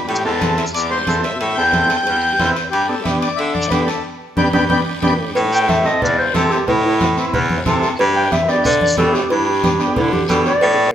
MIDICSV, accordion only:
0, 0, Header, 1, 2, 480
1, 0, Start_track
1, 0, Key_signature, 0, "minor"
1, 0, Tempo, 329308
1, 127, Time_signature, 4, 2, 24, 8
1, 15904, End_track
2, 0, Start_track
2, 0, Title_t, "Accordion"
2, 0, Program_c, 0, 21
2, 127, Note_on_c, 0, 67, 77
2, 351, Note_off_c, 0, 67, 0
2, 363, Note_on_c, 0, 69, 82
2, 841, Note_on_c, 0, 76, 80
2, 861, Note_off_c, 0, 69, 0
2, 951, Note_off_c, 0, 76, 0
2, 1084, Note_on_c, 0, 74, 90
2, 1310, Note_off_c, 0, 74, 0
2, 1315, Note_on_c, 0, 72, 90
2, 1769, Note_off_c, 0, 72, 0
2, 1791, Note_on_c, 0, 76, 90
2, 2012, Note_off_c, 0, 76, 0
2, 2034, Note_on_c, 0, 76, 103
2, 2264, Note_on_c, 0, 79, 108
2, 2290, Note_off_c, 0, 76, 0
2, 3662, Note_off_c, 0, 79, 0
2, 3950, Note_on_c, 0, 67, 89
2, 4184, Note_off_c, 0, 67, 0
2, 4188, Note_on_c, 0, 69, 81
2, 4424, Note_off_c, 0, 69, 0
2, 4430, Note_on_c, 0, 76, 85
2, 4544, Note_off_c, 0, 76, 0
2, 4675, Note_on_c, 0, 74, 83
2, 4905, Note_on_c, 0, 76, 92
2, 4933, Note_off_c, 0, 74, 0
2, 5143, Note_off_c, 0, 76, 0
2, 5149, Note_on_c, 0, 74, 84
2, 5399, Note_on_c, 0, 71, 84
2, 5410, Note_off_c, 0, 74, 0
2, 5626, Note_on_c, 0, 69, 77
2, 5655, Note_off_c, 0, 71, 0
2, 5864, Note_off_c, 0, 69, 0
2, 6370, Note_on_c, 0, 74, 85
2, 6370, Note_on_c, 0, 79, 85
2, 6376, Note_on_c, 0, 71, 86
2, 6527, Note_off_c, 0, 74, 0
2, 6527, Note_off_c, 0, 79, 0
2, 6530, Note_off_c, 0, 71, 0
2, 6613, Note_on_c, 0, 74, 90
2, 6614, Note_on_c, 0, 71, 81
2, 6616, Note_on_c, 0, 79, 84
2, 6769, Note_off_c, 0, 71, 0
2, 6769, Note_off_c, 0, 74, 0
2, 6770, Note_off_c, 0, 79, 0
2, 6845, Note_on_c, 0, 79, 89
2, 6848, Note_on_c, 0, 71, 87
2, 6850, Note_on_c, 0, 74, 88
2, 7004, Note_off_c, 0, 79, 0
2, 7006, Note_off_c, 0, 71, 0
2, 7007, Note_off_c, 0, 74, 0
2, 7331, Note_on_c, 0, 71, 91
2, 7331, Note_on_c, 0, 74, 89
2, 7333, Note_on_c, 0, 79, 91
2, 7487, Note_off_c, 0, 71, 0
2, 7487, Note_off_c, 0, 74, 0
2, 7489, Note_off_c, 0, 79, 0
2, 15904, End_track
0, 0, End_of_file